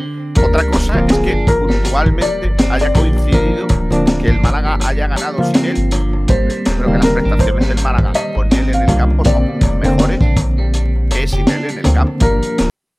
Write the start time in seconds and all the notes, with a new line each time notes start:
0.00 D3
0.35 G1 F3 G3 A#3 D4 A#4, kick, closed hi-hat, sub drop, darbuka tek
0.58 closed hi-hat, darbuka tek
0.72 D1, snare, closed hi-hat, darbuka tek
0.94 D1 F3 A#3 C4 F4, darbuka tek, darbuka dum
1.09 G#4, snare, closed hi-hat, darbuka tek
1.32 G1 D4, darbuka tek
1.47 A#4, kick, closed hi-hat, darbuka tek
1.69 G3, snare, darbuka tek
1.85 closed hi-hat, darbuka tek
2.06 kick, darbuka tek
2.21 G3 D5, closed hi-hat, darbuka tek
2.43 G1, darbuka tek
2.58 C4, snare, closed hi-hat, darbuka tek
2.79 D5, closed hi-hat, darbuka tek
2.95 A#1 D3 F3 A#3 G4, kick, closed hi-hat, darbuka tek
3.16 darbuka tek
3.32 G1 F3 G3 A#3 D4 A#4, kick, closed hi-hat, darbuka tek
3.54 darbuka tek
3.69 D1, kick, closed hi-hat, darbuka tek
3.91 D1 F3 A#3 C4 D4, closed hi-hat, darbuka tek, darbuka dum
4.06 snare, closed hi-hat, darbuka tek
4.28 G1 D4, kick, darbuka tek
4.44 kick, closed hi-hat, darbuka tek
4.65 G3, darbuka tek
4.80 closed hi-hat, darbuka tek
5.02 darbuka tek
5.16 G3, closed hi-hat, darbuka tek
5.38 F3 A#3 F4, darbuka tek, darbuka dum
5.54 C4, snare, closed hi-hat, darbuka tek
5.75 G1, closed hi-hat, darbuka tek
5.91 D3, closed hi-hat, darbuka tek
6.13 darbuka tek
6.28 G#1 G3 A#3 C4 C5, kick, closed hi-hat, darbuka tek
6.50 closed hi-hat, darbuka tek
6.65 D#1, snare, closed hi-hat, darbuka tek
6.86 D#1 D#3 G3 A#3 C4, darbuka tek, darbuka dum
7.02 A#4, snare, closed hi-hat, darbuka tek
7.25 G#1 D4, darbuka tek
7.39 C5, kick, closed hi-hat, darbuka tek
7.61 G3, snare, darbuka tek
7.77 closed hi-hat, darbuka tek
7.98 kick, darbuka tek
8.14 G3 D#5, closed hi-hat, darbuka tek
8.35 G#1, darbuka tek
8.51 C4, snare, closed hi-hat, darbuka tek
8.73 F5, closed hi-hat, darbuka tek
8.88 C2 D3 G3 A#3 F4, kick, closed hi-hat, darbuka tek
9.11 darbuka tek
9.25 A#1 D3 G3 A#3 C4 D5, kick, closed hi-hat, darbuka tek
9.47 darbuka tek
9.61 F1, kick, closed hi-hat, darbuka tek
9.83 F1 D3 A#3 C4, closed hi-hat, darbuka tek, darbuka dum
9.99 snare, closed hi-hat, darbuka tek
10.21 A#1 D4, kick, darbuka tek
10.37 kick, closed hi-hat, darbuka tek
10.58 G3, darbuka tek
10.74 closed hi-hat, darbuka tek
10.96 darbuka tek
11.11 F1 G3, closed hi-hat, darbuka tek
11.32 F1 G4, darbuka tek, darbuka dum
11.47 D4, snare, closed hi-hat, darbuka tek
11.69 G3, closed hi-hat, darbuka tek
11.84 D2 D3 F3 A#3 C4, closed hi-hat, darbuka tek
12.07 darbuka tek
12.20 G1 F3 G3 A#3 D4 F4 A#4, kick, closed hi-hat, darbuka tek
12.43 closed hi-hat, darbuka tek
12.58 D1, snare, closed hi-hat, darbuka tek